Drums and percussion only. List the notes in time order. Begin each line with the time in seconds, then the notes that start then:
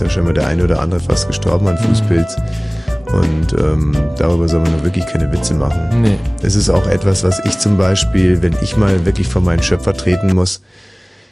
0.05 kick, closed hi-hat, shaker
0.26 shaker
0.41 finger snap, snare, clap, closed hi-hat, shaker
0.60 kick, shaker
0.75 closed hi-hat
0.98 shaker
1.11 kick, closed hi-hat, shaker
1.33 shaker
1.47 closed hi-hat, shaker
1.66 closed hi-hat, shaker
1.82 finger snap, snare, clap, closed hi-hat, shaker
2.01 snare, shaker
2.18 closed hi-hat, shaker
2.37 kick, shaker
2.52 closed hi-hat, shaker
2.71 shaker
2.88 kick, closed hi-hat, shaker
3.09 shaker
3.23 finger snap, snare, clap, closed hi-hat, shaker
3.42 kick, closed hi-hat, shaker
3.58 closed hi-hat
3.80 shaker
3.93 kick, closed hi-hat, shaker
4.16 shaker
4.29 closed hi-hat, shaker
4.49 shaker
4.65 finger snap, snare, clap, closed hi-hat, shaker
4.83 snare, shaker
5.00 closed hi-hat, shaker
5.19 kick, shaker
5.35 closed hi-hat, shaker
5.53 shaker
5.70 kick, closed hi-hat, shaker
5.90 snare, shaker
6.06 finger snap, snare, clap, closed hi-hat, shaker
6.24 kick, closed hi-hat, shaker
6.40 closed hi-hat
6.61 kick, shaker
6.76 kick, closed hi-hat, shaker
6.97 shaker
7.12 closed hi-hat, shaker
7.30 shaker
7.46 finger snap, snare, clap, closed hi-hat, shaker
7.65 snare, shaker
7.82 closed hi-hat, shaker
8.01 kick, shaker
8.17 closed hi-hat, shaker
8.35 shaker
8.52 kick, closed hi-hat, shaker
8.72 snare, shaker
8.88 finger snap, snare, clap, closed hi-hat, shaker
9.07 kick, closed hi-hat, shaker
9.23 open hi-hat
9.44 shaker
9.58 kick, closed hi-hat, shaker
9.79 shaker
9.95 closed hi-hat, shaker
10.12 closed hi-hat, shaker
10.29 finger snap, shaker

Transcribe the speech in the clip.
ja schon mal der eine oder andere fast gestorben an Fußpilz. Und ähm, darüber soll man nur wirklich keine Witze machen. Nee. Es ist auch etwas, was ich zum Beispiel, wenn ich mal wirklich vor meinen Schöpfer treten muss,